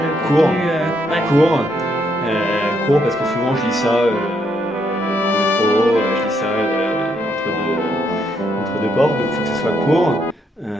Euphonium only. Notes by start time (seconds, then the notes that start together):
Already playing: E2
0.20 A2
0.50 G2
0.80 G2
1.10 A2
1.71 C3
2.02 F2
7.46 E2
8.07 F2
8.38 G2
8.99 D2
9.61 E2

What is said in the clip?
le contenu Court. Court. Euh, court parce que souvent je lis ça euh, dans le métro, euh, je lis ça entre, deux, entre deux portes, donc il faut que ce soit court.